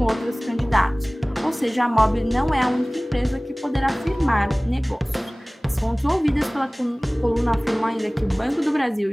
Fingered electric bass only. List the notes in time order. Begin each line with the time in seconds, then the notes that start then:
0.59 G#1
1.23 G#1
1.98 G1
2.30 F1
3.12 G1
4.20 C#2
4.51 C2
5.01 A#1
5.65 C2
6.28 C2
7.04 C2
7.35 A#1
8.17 C2